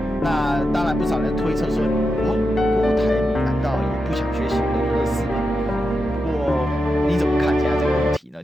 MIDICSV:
0, 0, Header, 1, 5, 480
1, 0, Start_track
1, 0, Tempo, 782269
1, 137, Time_signature, 4, 2, 24, 8
1, 5011, End_track
2, 0, Start_track
2, 0, Title_t, "Grand piano"
2, 0, Program_c, 0, 0
2, 0, Control_c, 0, 64, 127
2, 0, Note_on_c, 0, 53, 65
2, 0, Note_on_c, 0, 60, 55
2, 0, Note_on_c, 0, 69, 51
2, 0, Note_on_c, 0, 72, 56
2, 114, Note_off_c, 0, 53, 0
2, 114, Note_off_c, 0, 69, 0
2, 118, Note_off_c, 0, 72, 0
2, 123, Note_off_c, 0, 60, 0
2, 136, Note_on_c, 0, 50, 69
2, 146, Control_c, 0, 64, 0
2, 243, Control_c, 0, 64, 127
2, 368, Note_on_c, 0, 57, 53
2, 615, Note_on_c, 0, 66, 57
2, 851, Note_on_c, 0, 69, 58
2, 1096, Note_on_c, 0, 72, 53
2, 1311, Note_off_c, 0, 57, 0
2, 1327, Note_off_c, 0, 69, 0
2, 1336, Note_on_c, 0, 69, 59
2, 1554, Note_off_c, 0, 66, 0
2, 1577, Note_on_c, 0, 57, 56
2, 1578, Note_on_c, 0, 78, 76
2, 1727, Note_off_c, 0, 78, 0
2, 1738, Note_on_c, 0, 74, 71
2, 1887, Note_off_c, 0, 74, 0
2, 1897, Note_on_c, 0, 74, 73
2, 2033, Note_off_c, 0, 50, 0
2, 2033, Note_off_c, 0, 72, 0
2, 2035, Note_off_c, 0, 69, 0
2, 2043, Note_off_c, 0, 57, 0
2, 2046, Note_off_c, 0, 74, 0
2, 2056, Note_on_c, 0, 48, 74
2, 2066, Control_c, 0, 64, 0
2, 2189, Control_c, 0, 64, 127
2, 2294, Note_on_c, 0, 55, 54
2, 2532, Note_on_c, 0, 63, 61
2, 2769, Note_on_c, 0, 67, 61
2, 3008, Note_on_c, 0, 70, 58
2, 3227, Note_off_c, 0, 55, 0
2, 3241, Note_off_c, 0, 67, 0
2, 3250, Note_on_c, 0, 67, 59
2, 3465, Note_off_c, 0, 63, 0
2, 3490, Note_on_c, 0, 55, 58
2, 3944, Note_off_c, 0, 70, 0
2, 3945, Note_off_c, 0, 48, 0
2, 3948, Note_off_c, 0, 67, 0
2, 3956, Note_off_c, 0, 55, 0
2, 3974, Note_on_c, 0, 50, 67
2, 3979, Control_c, 0, 64, 0
2, 4095, Control_c, 0, 64, 127
2, 4208, Note_on_c, 0, 57, 52
2, 4446, Note_on_c, 0, 66, 55
2, 4695, Note_on_c, 0, 74, 66
2, 4697, Note_on_c, 0, 69, 57
2, 4808, Note_off_c, 0, 74, 0
2, 4818, Note_on_c, 0, 72, 62
2, 4931, Note_off_c, 0, 72, 0
2, 4940, Note_on_c, 0, 74, 61
2, 5011, Note_off_c, 0, 50, 0
2, 5011, Note_off_c, 0, 57, 0
2, 5011, Note_off_c, 0, 66, 0
2, 5011, Note_off_c, 0, 69, 0
2, 5011, Note_off_c, 0, 74, 0
2, 5011, End_track
3, 0, Start_track
3, 0, Title_t, "Harmonium"
3, 0, Program_c, 1, 20
3, 0, Note_on_c, 1, 48, 63
3, 0, Note_on_c, 1, 53, 55
3, 0, Note_on_c, 1, 57, 58
3, 0, Note_on_c, 1, 63, 72
3, 118, Note_off_c, 1, 53, 0
3, 121, Note_off_c, 1, 63, 0
3, 139, Note_on_c, 1, 54, 59
3, 145, Note_on_c, 1, 62, 73
3, 2033, Note_off_c, 1, 57, 0
3, 2040, Note_off_c, 1, 54, 0
3, 2043, Note_off_c, 1, 62, 0
3, 2058, Note_on_c, 1, 58, 67
3, 2061, Note_on_c, 1, 55, 64
3, 2062, Note_on_c, 1, 63, 76
3, 3948, Note_off_c, 1, 48, 0
3, 3952, Note_off_c, 1, 58, 0
3, 3953, Note_off_c, 1, 55, 0
3, 3954, Note_off_c, 1, 63, 0
3, 3970, Note_on_c, 1, 50, 68
3, 3974, Note_on_c, 1, 54, 61
3, 3977, Note_on_c, 1, 66, 72
3, 3978, Note_on_c, 1, 57, 65
3, 5011, Note_off_c, 1, 50, 0
3, 5011, Note_off_c, 1, 54, 0
3, 5011, Note_off_c, 1, 57, 0
3, 5011, Note_off_c, 1, 66, 0
3, 5011, End_track
4, 0, Start_track
4, 0, Title_t, "Cello section"
4, 0, Program_c, 2, 48
4, 0, Note_on_c, 2, 43, 73
4, 0, Note_on_c, 2, 55, 84
4, 123, Note_off_c, 2, 55, 0
4, 124, Note_off_c, 2, 43, 0
4, 126, Note_on_c, 2, 57, 93
4, 130, Note_on_c, 2, 45, 80
4, 2029, Note_off_c, 2, 57, 0
4, 2031, Note_off_c, 2, 45, 0
4, 2059, Note_on_c, 2, 46, 79
4, 2061, Note_on_c, 2, 58, 86
4, 3947, Note_off_c, 2, 46, 0
4, 3948, Note_off_c, 2, 58, 0
4, 3960, Note_on_c, 2, 62, 92
4, 3964, Note_on_c, 2, 50, 78
4, 5011, Note_off_c, 2, 50, 0
4, 5011, Note_off_c, 2, 62, 0
4, 5011, End_track
5, 0, Start_track
5, 0, Title_t, "Sub bass"
5, 0, Program_c, 3, 38
5, 0, Note_on_c, 3, 27, 88
5, 120, Note_off_c, 3, 27, 0
5, 138, Note_on_c, 3, 26, 101
5, 473, Note_off_c, 3, 26, 0
5, 492, Note_on_c, 3, 26, 100
5, 1313, Note_off_c, 3, 26, 0
5, 1341, Note_on_c, 3, 33, 93
5, 1796, Note_off_c, 3, 33, 0
5, 1816, Note_on_c, 3, 34, 98
5, 2040, Note_off_c, 3, 34, 0
5, 2056, Note_on_c, 3, 36, 115
5, 2391, Note_off_c, 3, 36, 0
5, 2413, Note_on_c, 3, 36, 93
5, 2748, Note_off_c, 3, 36, 0
5, 2773, Note_on_c, 3, 36, 89
5, 3227, Note_off_c, 3, 36, 0
5, 3250, Note_on_c, 3, 31, 97
5, 3705, Note_off_c, 3, 31, 0
5, 3726, Note_on_c, 3, 36, 99
5, 3951, Note_off_c, 3, 36, 0
5, 3970, Note_on_c, 3, 38, 106
5, 4307, Note_off_c, 3, 38, 0
5, 4330, Note_on_c, 3, 38, 92
5, 5011, Note_off_c, 3, 38, 0
5, 5011, End_track
0, 0, End_of_file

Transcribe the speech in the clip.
那当然不少人推测说，哇。郭台铭难道也不想缺席二零二四吗？不过你怎么看现在这个问题呢？